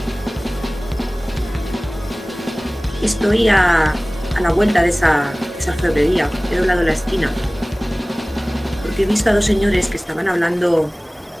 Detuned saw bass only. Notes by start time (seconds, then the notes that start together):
Already playing: F#1
0.45 F#1
0.63 E1
1.37 F#1
1.92 F#1
2.66 C#2
2.84 F#1
3.39 F#1
3.57 E1
4.31 F#1
4.86 F#1
5.60 C#2
5.79 F#1
6.34 F#1
6.52 E1
7.26 F#1
7.81 F#1
8.27 C#2
8.73 F#1
9.28 F#1
9.47 E1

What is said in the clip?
Estoy a, a la vuelta de esa, de esa orfebrería. He doblado la esquina. Porque he visto a dos señores que estaban hablando